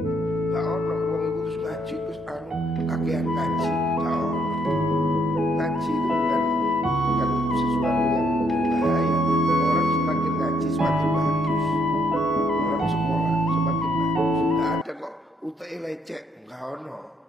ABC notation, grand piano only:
X:1
M:3/4
L:1/8
Q:1/4=88
K:A
V:1 name="Grand piano"
z4 [Ace]2 | [K:E] f3 [GBe]3 | [EGc]2 [EGB]2 [GBe]2 | f3 [Bce]3 |
[EGc]2 B2 z2 | [K:A] [deg]4 [GBe]2 | f4 [Acf]2 |]
V:2 name="Grand piano"
[A,,,A,CE]6 | [K:E] (3E,, [G,B,E] [G,B,E] (3[G,B,E] [G,B,E] [G,B,E] (3[G,B,E] [G,B,E] [G,B,E] | (3G,,, [G,B,E] [G,B,E] (3[G,B,] [G,B,E] [G,B,E] (3[G,B,E] [G,B,E] [G,B,E] | (3C,, [G,B,E] [G,B,E] (3[G,B,E] [G,B,E] [G,B,E] (3[G,B,E] [G,B,E] [G,B,E] |
(3E,, [G,CE] [G,CE] (3[G,CE] [G,CE] [G,CE] (3[G,CE] [G,CE] [G,CE] | [K:A] (3G,,, [G,DE] [G,DE] (3[G,DE] [G,DE] [G,DE] (3[G,DE] [G,DE] [G,DE] | (3A,,, [E,CE] [E,CE] (3[E,CE] [E,CE] [E,CE] (3[E,CE] [E,CE] [E,CE] |]